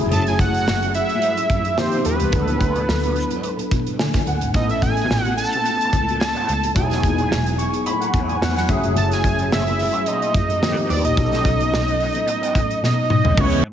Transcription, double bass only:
0.11 0.34 F#1 medium
0.39 0.62 F#1 medium
0.67 0.90 F#1 medium
1.50 1.73 F#2 medium
1.77 1.90 D#3 medium
2.05 2.18 D#2 medium
2.20 2.31 C#2 medium
2.33 2.56 D2 medium
2.60 2.84 D2 medium
2.88 3.12 D2 medium
3.71 3.95 B2 medium
3.99 4.12 D3 medium
4.27 4.39 D2 medium
4.41 4.52 G#1 medium
4.54 4.78 A1 medium
4.82 5.05 A1 medium
5.10 5.33 A1 medium
5.93 6.29 C#2 medium
6.48 6.71 C#2 medium
6.76 6.99 E1 medium
7.03 7.26 E1 medium
7.31 7.54 E1 medium
8.14 8.37 E2 medium
8.41 8.54 E2 medium
8.69 8.81 F#1 medium
8.84 8.94 F1 medium
8.96 9.19 F#1 loud
9.24 9.47 F#1 medium
9.51 9.74 F#1 medium
10.35 10.58 F#2 medium
10.61 10.74 D#3 medium
10.89 11.02 D#2 medium
11.04 11.15 A#1 medium
11.17 11.40 B1 medium
11.45 11.68 B1 medium
11.72 11.95 B1 medium
12.55 12.78 A2 medium
12.82 12.95 B2 medium
13.10 13.23 B2 medium
13.25 13.36 C2 medium
13.38 13.61 C#2 loud

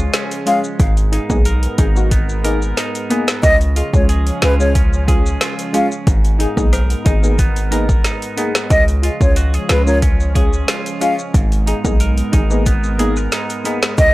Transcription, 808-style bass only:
0.80 1.19 G#1 loud
1.30 1.67 B1 medium
1.79 2.73 G#1 loud
3.43 3.82 C#2 loud
3.94 4.31 C#2 medium
4.42 5.37 C#2 medium
6.07 6.46 G#1 loud
6.57 6.95 B1 medium
7.06 8.01 G#1 loud
8.70 9.10 C#2 loud
9.21 9.58 C#2 medium
9.69 10.64 C#2 medium
11.34 11.73 G#1 loud
11.85 12.22 B1 medium
12.33 13.28 G#1 loud
13.98 14.13 C#2 loud

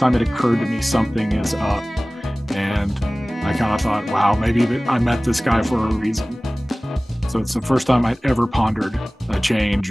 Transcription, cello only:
0.00 0.15 C#4 medium
0.13 0.41 D4 loud
0.40 0.91 C#4 loud
0.91 1.03 C#4 loud
1.17 1.29 B3 medium
1.44 2.19 E4 loud
3.02 3.31 G#3 loud
3.29 3.82 B3 loud
3.81 4.08 C#4 loud
4.07 4.48 B3 loud
4.46 4.87 C#4 loud
4.86 4.98 B3 loud
4.99 6.66 B3 medium

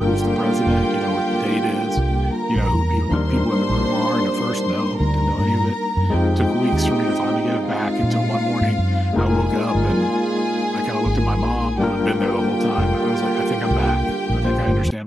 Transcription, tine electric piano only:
0.00 2.67 G3 medium
0.00 2.68 A#3 medium
0.00 2.69 D4 medium
0.00 2.69 F4 medium
0.00 2.70 A#4 medium
3.08 3.16 F3 medium
3.08 6.09 A#3 medium
3.08 6.09 D4 medium
3.08 6.10 D#4 medium
3.13 6.11 G3 medium
3.13 6.10 A#4 medium
6.10 9.10 G#3 medium
6.10 9.11 C4 medium
6.10 9.12 D#4 medium
6.14 9.12 F4 medium
6.14 9.13 C5 medium
9.13 11.75 G#3 medium
9.13 11.76 A#3 medium
9.13 11.77 D#4 medium
9.17 11.78 F4 medium
9.17 11.78 A#4 medium
11.78 14.78 G3 medium
11.78 14.79 A#3 medium
11.78 14.80 D4 medium
11.82 14.46 F4 medium
11.82 14.81 A#4 medium
14.45 14.90 F4 medium
14.45 14.90 C5 medium

